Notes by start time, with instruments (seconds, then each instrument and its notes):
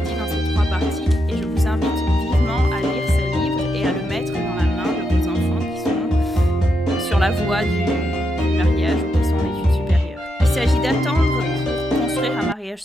Already playing: clean electric guitar F3 G#3 C4
0.05 picked electric bass D2, clean electric guitar F4, violin G5, closed hi-hat
0.30 picked electric bass D#2, clean electric guitar D#3 G4, closed hi-hat
0.56 picked electric bass D#2, clean electric guitar D#4, kick, closed hi-hat
0.81 clean electric guitar G4, snare, closed hi-hat
1.06 picked electric bass D#2, clean electric guitar D#4, kick, closed hi-hat
1.31 picked electric bass A#1, clean electric guitar A#3, closed hi-hat
1.57 picked electric bass D#2, clean electric guitar G4, kick, closed hi-hat
1.82 picked electric bass D2, clean electric guitar D#4, violin A#5, snare, closed hi-hat
2.07 picked electric bass A#1, clean electric guitar G4, kick, open hi-hat
2.32 picked electric bass C2, steel-string acoustic guitar C3 D#3 C4 D4 G4, clean electric guitar D5, violin C6, kick, closed hi-hat
2.57 picked electric bass C2, steel-string acoustic guitar C4 D4 G4, kick, closed hi-hat
2.82 steel-string acoustic guitar D#3 C4 D4 G4, clean electric guitar D5, violin C6, snare, closed hi-hat
3.08 picked electric bass C2, steel-string acoustic guitar C4 D4 G4, kick, closed hi-hat
3.32 picked electric bass G1, steel-string acoustic guitar C3 D#3 C4 D4 G4, clean electric guitar D#4, violin A#5, closed hi-hat
3.57 picked electric bass C2, steel-string acoustic guitar D4 G4, clean electric guitar D5, violin G5, closed hi-hat
3.62 steel-string acoustic guitar C4
3.83 picked electric bass A#1, steel-string acoustic guitar D#3 C4 D4 G4, snare, closed hi-hat
4.09 picked electric bass G#1, steel-string acoustic guitar D4 G4, violin D#5, closed hi-hat
4.13 steel-string acoustic guitar C4
4.34 picked electric bass A#1, steel-string acoustic guitar A#2 D#3 A#3 D#4 F4, closed hi-hat
4.59 picked electric bass A#1, steel-string acoustic guitar A#3 D#4 F4, kick, closed hi-hat
4.84 steel-string acoustic guitar D#3 A#3 D#4, snare, closed hi-hat
4.89 steel-string acoustic guitar F4
5.10 picked electric bass A#1, steel-string acoustic guitar A#3 D#4 F4, kick, snare, closed hi-hat
5.35 picked electric bass F2, steel-string acoustic guitar A#2 D#3 A#3 D#4 F4, closed hi-hat
5.60 picked electric bass A#2, steel-string acoustic guitar A#3 D#4 F4, closed hi-hat
5.84 picked electric bass G#2, steel-string acoustic guitar D#3 A#3 D#4 F4, snare, closed hi-hat
6.10 picked electric bass G1, steel-string acoustic guitar A#3 D#4 F4, kick, closed hi-hat
6.35 picked electric bass F1, steel-string acoustic guitar F2 C3 F3 G#3 C4 F4, kick, closed hi-hat
6.60 picked electric bass F1, steel-string acoustic guitar F3 G#3 C4 F4, kick, closed hi-hat
6.86 steel-string acoustic guitar F3 G#3 C4 F4, violin D5, snare, closed hi-hat
7.11 picked electric bass F1, steel-string acoustic guitar F3 G#3 C4 F4, violin D#5, kick, closed hi-hat
7.36 picked electric bass C2, steel-string acoustic guitar F2 C3 F3 G#3 C4 F4, violin F5, closed hi-hat
7.62 picked electric bass F2, steel-string acoustic guitar F3 G#3 C4 F4, closed hi-hat
7.87 picked electric bass D#2, steel-string acoustic guitar F3 G#3 C4 F4, violin F5, snare, closed hi-hat
8.12 picked electric bass D2, steel-string acoustic guitar F3 G#3 C4 F4, closed hi-hat
8.38 picked electric bass D#2, steel-string acoustic guitar D#3 A#3 D#4 G4, violin D#5, closed hi-hat
8.62 picked electric bass D#2, steel-string acoustic guitar A#3 D#4 G4, violin C5, kick, closed hi-hat
8.88 steel-string acoustic guitar D#3 A#3 D#4 G4, snare, closed hi-hat
9.13 picked electric bass D#2, steel-string acoustic guitar A#3 D#4 G4, violin A#4, kick, snare, closed hi-hat
9.39 picked electric bass G1, steel-string acoustic guitar G2 D3 F3 A#3 D4 G4, closed hi-hat
9.64 picked electric bass C2, steel-string acoustic guitar F3 A#3 D4 G4, kick, closed hi-hat
9.89 kick, crash
10.17 violin F5, glockenspiel F6
10.40 picked electric bass C2, steel-string acoustic guitar C3 D#3 C4 D4 G4, clean electric guitar D5, violin G5, glockenspiel G6, kick, crash
10.65 picked electric bass C2, steel-string acoustic guitar C4 D4 G4, clean electric guitar D#4, violin A#5, glockenspiel A#6, kick, closed hi-hat
10.90 picked electric bass C3, steel-string acoustic guitar D#3 D4 G4, violin C6, glockenspiel C7, snare, closed hi-hat
11.15 picked electric bass C2, steel-string acoustic guitar C4 D4 G4, clean electric guitar D#4, violin C6, glockenspiel C7, kick, snare, closed hi-hat
11.40 steel-string acoustic guitar C3 D#3 C4 D4 G4, clean electric guitar F4, violin G5, glockenspiel G6, closed hi-hat
11.54 clean electric guitar G4
11.66 picked electric bass C2, steel-string acoustic guitar C4 D4 G4, clean electric guitar D5, violin G5, glockenspiel G6, closed hi-hat
11.91 steel-string acoustic guitar D#3 C4 D4 G4, clean electric guitar D#4, snare, closed hi-hat
12.16 picked electric bass G#1, steel-string acoustic guitar C4 D4 G4, clean electric guitar C5, violin F5, glockenspiel F6, closed hi-hat
12.29 clean electric guitar D5
12.41 picked electric bass A#1, steel-string acoustic guitar A#2 D#3 A#3 D#4 F4, closed hi-hat